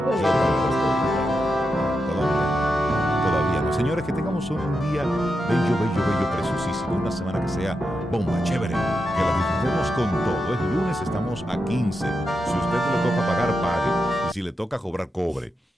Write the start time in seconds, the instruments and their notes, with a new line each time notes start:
0.11 bandoneon A4
0.23 bandoneon E4 G4 C5
0.31 grand piano C2 C3 E3 G3 C4 G4
0.69 bandoneon C4 E4 G4
1.00 grand piano G1 G2 E3 G3 C4 G4
1.05 bandoneon A4
1.26 bandoneon C4 E4 G4
1.63 bandoneon F#4
1.72 grand piano C2 C3 E3 G3 C4 G4, bandoneon E4
1.98 bandoneon E4
2.17 grand piano D2 D3 F#3 A3 F#4, bandoneon A3 D4
2.22 bandoneon F#4
2.88 grand piano A1 A2 D3 F#3 A3
2.92 grand piano F#4
3.61 grand piano D2 D3 F#3 A3 F#4
4.10 grand piano G1 G2 D3 G3 A#3 G4
4.56 grand piano D2 D3 G3 A#3 G4, bandoneon C5
4.73 bandoneon D#5
4.80 bandoneon D5
5.02 grand piano A#1 A#2 D3 F3 A#3 F4, bandoneon A#4 D#5
5.10 bandoneon D5
5.17 bandoneon D#5
5.39 bandoneon F5
5.49 grand piano F1 F2 D3 F3 A#3 F4, bandoneon G5
5.72 bandoneon F5
5.95 grand piano C2 C3 E3 G3 E4, bandoneon G4 C5 E5
6.31 bandoneon D5
6.41 grand piano G1 G2 C3 E3 G3 E4, bandoneon E4 G4 C5
6.88 grand piano C2 C3 F3 A3 F4
7.34 grand piano C2 C3 F3 A3 F4
7.81 grand piano A#1 A#2 D3 F3 A#3 F4
8.27 grand piano F1 F2 D3 F3 A#3 F4, bandoneon D5
8.49 bandoneon F5
8.73 grand piano A1 A2 C#3 G3 A3 E4, bandoneon C#5 E5 G5
9.06 bandoneon A5
9.16 grand piano E1 E2 C#3 G3 A3 E4, bandoneon B5
9.40 bandoneon A5
9.48 grand piano B1
9.54 grand piano C2
9.60 grand piano C#2
9.65 grand piano D2 D3 F#3 A3 F#4, bandoneon D5 G5
9.99 bandoneon F#5
10.12 grand piano A1 A2 D3 F#3 A3 F#4, bandoneon F#4 A4 D5
10.59 grand piano D2 D3 F#3 A3 F#4
11.06 grand piano A1 A2 D3 F#3 A3 F#4
11.36 grand piano E2
11.42 grand piano F2
11.47 grand piano F#2
11.53 grand piano G1 G2 D3 G3 A#3 G4
12.00 grand piano D2 D3 G3 A#3 G4, bandoneon G5
12.26 bandoneon A#4 D5 F5
12.46 grand piano A#1 A#2 D3 F3 A#3 F4
12.70 bandoneon D5 F5 A5
12.93 grand piano F1 F2 D3 F3 A#3 F4
13.17 bandoneon A#4 D5 G5
13.40 grand piano A#1 A#2 D3 G3 A#3 G4
13.63 bandoneon A#4 D5 G5
13.85 grand piano A#1 A#2 D3 G3 A#3 G4
14.10 bandoneon A#5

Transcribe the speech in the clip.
Yo, yo tampoco iría, no. No, todavía no todavía no. Señores, que tengamos un día bello, bello, bello, preciosísimo, una semana que sea bomba, chévere, que la disfrutemos con todo. Es lunes, estamos a 15. Si usted le toca pagar, pague. Y si le toca cobrar, cobre.